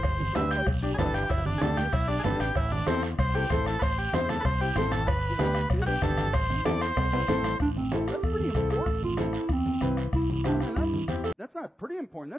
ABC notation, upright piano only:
X:1
M:4/4
L:1/8
Q:1/4=190
K:Am
V:1 name="Upright piano"
z2 [DGB] z2 [DGd] [DGB] z | z2 [DGd] z2 [DGd] [DGB] z | z2 [CEA] z2 [CEA] [CEA] z | z2 [CEc] z2 [CEG] [CEA] z |
z2 [B,DG] z2 [B,DG] [B,DG] z | z2 [CEA] z2 [CEB] [CEA] z | z2 [CEA] z3 [CEA] z | z2 [CEA] z3 [CEB] z |
z2 [CEG] z3 [CEG] z |]